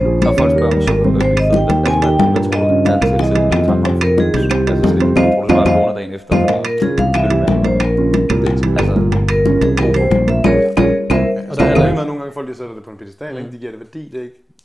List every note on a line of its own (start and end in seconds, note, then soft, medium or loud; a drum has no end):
0.00 0.32 A#1 medium
0.00 0.23 C5 medium
0.05 0.32 F3 medium
0.05 0.32 F4 medium
0.05 0.32 G#4 medium
0.05 high conga soft
0.22 0.54 C#5 medium
0.22 high conga medium
0.22 high timbale medium
0.37 0.84 D#2 medium
0.37 0.51 C#3 medium
0.37 0.51 C#4 medium
0.37 0.51 C#5 medium
0.37 high conga soft
0.37 high timbale medium
0.37 claves medium
0.55 0.68 G3 medium
0.55 0.68 G4 medium
0.55 0.69 A#4 medium
0.55 1.02 A#4 medium
0.55 high conga soft
0.71 0.98 G3 medium
0.71 0.99 G4 medium
0.71 0.99 A#4 medium
0.71 high conga soft
0.71 high timbale medium
0.87 1.64 G#1 medium
0.87 high conga soft
0.87 high timbale loud
0.87 low timbale medium
0.87 claves medium
1.04 1.18 C3 medium
1.04 1.18 C4 medium
1.04 1.18 C5 medium
1.04 high conga medium
1.20 1.47 C3 medium
1.20 1.48 C4 medium
1.20 1.48 C5 medium
1.20 1.37 C5 medium
1.20 high bongo medium
1.20 high timbale medium
1.37 1.46 D#5 medium
1.37 high conga soft
1.37 high timbale medium
1.37 claves medium
1.52 1.79 D#3 medium
1.52 1.79 D#4 medium
1.52 1.80 G4 medium
1.52 high bongo medium
1.52 high conga medium
1.56 1.89 G5 medium
1.69 2.16 D#2 medium
1.69 high bongo soft
1.69 high conga medium
1.69 high timbale medium
1.85 1.99 C3 medium
1.85 2.00 C4 medium
1.85 2.00 C5 medium
1.85 2.03 G#5 medium
1.85 high bongo medium
1.85 high conga soft
1.85 high timbale medium
1.85 claves medium
2.02 2.29 D#3 medium
2.02 2.30 D#4 medium
2.02 2.30 G4 medium
2.02 2.34 G5 loud
2.02 high bongo soft
2.02 high conga soft
2.02 high timbale medium
2.19 2.96 G2 medium
2.19 high bongo medium
2.19 low bongo medium
2.19 high conga medium
2.19 low timbale medium
2.35 2.62 A#2 medium
2.35 2.62 A#3 medium
2.35 2.63 A#4 medium
2.35 high bongo soft
2.35 high conga medium
2.35 high timbale medium
2.52 2.87 D#5 medium
2.52 high bongo medium
2.52 high timbale medium
2.52 claves medium
2.69 2.96 C#3 medium
2.69 2.96 C#4 medium
2.69 2.96 F4 medium
2.69 high bongo soft
2.69 high conga soft
2.85 3.17 F5 medium
2.85 high bongo soft
2.85 high conga medium
2.85 high timbale medium
3.01 3.48 C2 medium
3.01 3.15 A#2 medium
3.01 3.16 A#3 medium
3.01 3.16 A#4 medium
3.01 high bongo soft
3.01 high conga soft
3.01 high timbale medium
3.01 claves medium
3.19 3.32 E3 medium
3.19 3.32 E4 medium
3.19 3.33 G#4 medium
3.19 3.66 D#5 medium
3.19 high bongo medium
3.19 high conga soft
3.35 3.62 E3 medium
3.35 3.62 E4 medium
3.35 3.62 G#4 medium
3.35 high conga soft
3.35 high timbale medium
3.51 4.28 F2 medium
3.51 high bongo medium
3.51 low bongo medium
3.51 high timbale medium
3.51 claves medium
3.68 3.81 C3 medium
3.68 3.82 C4 medium
3.68 3.82 C5 medium
3.68 high bongo soft
3.68 high conga medium
3.85 4.12 C3 medium
3.85 4.12 C4 medium
3.85 4.12 C5 medium
3.85 high bongo medium
3.85 high conga soft
3.85 high timbale medium
4.01 4.10 A#4 loud
4.01 high conga soft
4.01 high timbale medium
4.01 claves medium
4.17 4.44 D#3 medium
4.17 4.45 D#4 medium
4.17 4.45 F4 medium
4.17 4.36 G#4 medium
4.17 high bongo medium
4.17 high conga medium
4.34 4.80 C2 medium
4.34 5.14 G4 medium
4.34 high bongo soft
4.34 high conga medium
4.34 high timbale medium
4.50 4.64 C3 medium
4.50 4.64 C4 medium
4.50 4.64 C5 medium
4.50 high bongo medium
4.50 high conga soft
4.50 high timbale medium
4.50 claves medium
4.67 4.94 D#3 medium
4.67 4.94 D#4 medium
4.67 4.94 F4 medium
4.67 high bongo soft
4.67 high conga soft
4.67 high timbale medium
4.83 5.14 F2 medium
4.83 high bongo medium
4.83 low bongo medium
4.83 high conga medium
4.83 low timbale medium
5.00 5.14 C3 medium
5.00 5.14 C4 medium
5.00 5.14 C5 medium
5.00 high bongo soft
5.00 high conga medium
5.00 high timbale medium
5.16 5.28 F2 loud
5.16 5.27 C4 medium
5.16 5.27 D#4 medium
5.16 5.27 F4 medium
5.16 5.27 C5 medium
5.16 5.27 D#5 medium
5.16 5.28 F5 medium
5.16 low bongo medium
5.16 high conga loud
5.16 high timbale medium
5.16 claves loud
5.49 5.61 F2 medium
5.49 5.60 C4 loud
5.49 5.60 D#4 medium
5.49 5.60 F4 loud
5.49 5.60 C5 medium
5.49 5.60 D#5 medium
5.49 5.60 F5 medium
5.49 low bongo medium
5.49 high conga medium
5.49 high timbale loud
5.49 claves loud
5.65 5.78 F2 loud
5.65 5.77 C4 medium
5.65 5.77 D#4 medium
5.65 5.77 F4 medium
5.65 5.77 C5 medium
5.65 5.77 D#5 medium
5.65 5.77 F5 medium
5.65 low bongo medium
5.65 high conga loud
5.65 high timbale medium
5.65 claves medium
6.31 6.44 F2 medium
6.31 6.42 C4 medium
6.31 6.42 D#4 medium
6.31 6.42 F4 medium
6.31 6.43 C5 medium
6.31 6.43 D#5 medium
6.31 6.43 F5 medium
6.31 low bongo medium
6.31 high conga medium
6.31 high timbale medium
6.31 claves medium
6.48 6.75 A#2 medium
6.48 6.75 A#3 medium
6.48 6.75 A#4 medium
6.48 high bongo medium
6.48 high conga soft
6.48 high timbale medium
6.65 6.82 A#4 medium
6.65 high conga soft
6.65 high timbale medium
6.65 claves medium
6.82 7.09 C#3 medium
6.82 7.09 C#4 medium
6.82 7.09 F4 medium
6.82 6.90 G#4 medium
6.82 high bongo soft
6.82 high conga medium
6.98 7.44 C2 medium
6.98 7.14 F5 loud
6.98 high bongo soft
6.98 high conga medium
6.98 high timbale medium
7.14 7.28 E3 medium
7.14 7.28 E4 medium
7.14 7.28 G4 medium
7.14 7.61 E5 medium
7.14 high bongo medium
7.14 high timbale medium
7.14 claves medium
7.30 7.58 E3 medium
7.30 7.58 E4 medium
7.30 7.58 G4 medium
7.30 high bongo soft
7.30 high conga soft
7.30 high timbale medium
7.47 8.24 A#1 medium
7.47 high bongo medium
7.47 low bongo medium
7.47 high conga medium
7.47 low timbale medium
7.63 7.90 A#2 medium
7.63 7.90 A#3 medium
7.63 7.91 A#4 medium
7.63 7.80 C5 medium
7.63 high bongo soft
7.63 high conga medium
7.63 high timbale medium
7.80 8.43 A#4 medium
7.80 high bongo medium
7.80 high conga soft
7.80 high timbale medium
7.80 claves medium
7.97 8.24 C#3 medium
7.97 8.25 C#4 medium
7.97 8.25 F4 medium
7.97 high bongo soft
7.97 high conga soft
8.14 high bongo medium
8.14 high conga medium
8.14 high timbale medium
8.29 8.76 C2 medium
8.29 8.57 A#2 medium
8.29 8.57 A#3 medium
8.29 8.57 A#4 medium
8.29 high bongo soft
8.29 high timbale medium
8.29 claves medium
8.46 high bongo medium
8.46 high conga soft
8.63 8.91 E3 medium
8.63 8.90 E4 medium
8.63 8.91 G4 medium
8.63 high conga soft
8.63 high timbale medium
8.78 9.56 G1 medium
8.78 high bongo medium
8.78 low bongo medium
8.78 high conga soft
8.78 high timbale medium
8.78 low timbale medium
8.78 claves medium
8.96 9.09 A#2 medium
8.96 9.09 A#3 medium
8.96 9.10 A#4 medium
8.96 high bongo soft
8.96 high conga medium
9.12 9.39 A#2 medium
9.12 9.39 A#3 medium
9.12 9.39 A#4 medium
9.12 high bongo medium
9.12 high timbale medium
9.28 9.63 A#4 medium
9.28 high conga soft
9.28 high timbale medium
9.28 claves medium
9.45 9.72 C#3 medium
9.45 9.73 C#4 medium
9.45 9.73 F4 medium
9.45 high bongo medium
9.45 high conga medium
9.61 10.07 C2 medium
9.61 9.77 G#4 medium
9.61 high bongo soft
9.61 high conga loud
9.61 high timbale medium
9.77 9.92 E3 medium
9.77 9.92 E4 medium
9.77 9.92 G4 medium
9.77 9.96 A#4 medium
9.77 high bongo medium
9.77 high timbale medium
9.77 claves medium
9.94 10.22 E3 medium
9.94 10.22 E4 medium
9.94 10.22 G4 medium
9.94 10.26 C5 medium
9.94 high bongo soft
9.94 high conga soft
9.94 high timbale medium
10.11 10.42 A#1 medium
10.11 high bongo medium
10.11 low bongo medium
10.11 high conga medium
10.27 10.41 A#2 medium
10.27 10.41 A#3 medium
10.27 10.41 A#4 medium
10.27 10.44 E5 medium
10.27 high bongo soft
10.27 high conga medium
10.27 high timbale medium
10.44 10.56 A#1 medium
10.44 10.55 A#3 medium
10.44 10.55 C#4 medium
10.44 10.55 F4 medium
10.44 10.56 G#4 medium
10.44 10.56 A#4 medium
10.44 10.56 C#5 medium
10.44 high bongo medium
10.44 high conga medium
10.44 high timbale medium
10.44 claves medium
10.77 10.90 A#1 loud
10.77 10.88 A#3 loud
10.77 10.88 C#4 loud
10.77 10.88 F4 medium
10.77 10.89 G#4 medium
10.77 10.88 A#4 medium
10.77 10.89 C#5 medium
10.77 high bongo medium
10.77 high conga medium
10.77 high timbale loud
10.77 claves medium
11.10 11.22 C2 medium
11.10 11.21 A#3 medium
11.10 11.21 C4 medium
11.10 11.21 E4 medium
11.10 11.21 A#4 medium
11.10 11.22 C5 medium
11.10 11.22 E5 medium
11.10 high bongo loud
11.10 high conga medium
11.10 high timbale medium
11.10 claves loud
11.59 11.72 C2 medium
11.59 11.71 A#3 medium
11.59 11.70 C4 medium
11.59 11.70 E4 medium
11.59 11.71 A#4 medium
11.59 11.70 C5 medium
11.59 11.71 E5 medium
11.59 high bongo medium
11.59 high conga medium
11.59 high timbale medium
11.59 claves medium
11.75 11.91 F1 medium
11.75 11.91 F3 medium
11.75 11.91 C4 medium
11.75 11.91 D#4 medium
11.75 11.91 F4 medium
11.75 11.92 G4 medium
11.75 11.92 G#4 medium
11.75 11.92 F5 medium
11.75 low bongo medium
11.75 low conga medium
11.75 low timbale medium
11.75 claves medium